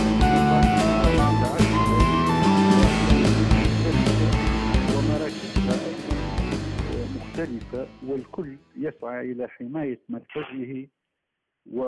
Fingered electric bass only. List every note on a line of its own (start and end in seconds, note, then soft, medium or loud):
0.00 0.17 A1 medium
0.21 0.60 D2 medium
0.63 1.01 A1 medium
1.04 1.17 E2 medium
1.18 1.43 A1 medium
1.59 1.85 A1 medium
1.87 2.00 A1 medium
2.00 2.39 E2 medium
2.42 2.80 G2 medium
2.83 3.08 A1 loud
3.10 3.23 D2 loud
3.25 3.50 A1 medium
3.51 3.64 A1 loud
3.65 3.90 A1 medium
3.94 4.06 C2 loud
4.07 4.32 A1 medium
4.33 4.71 A1 medium
4.74 4.87 C2 loud
4.89 5.14 A1 medium
5.56 5.69 G2 loud
6.11 6.36 G1 loud
6.38 6.51 B1 loud
6.53 6.78 G1 medium
6.79 6.92 G1 medium
6.93 7.19 G1 medium
7.21 7.34 A1 loud
7.35 7.60 G1 medium
7.62 7.75 G1 medium
7.76 8.14 A1 loud
8.16 8.42 G1 loud
8.44 8.95 E2 loud
8.99 9.24 A1 loud
9.26 9.39 D2 medium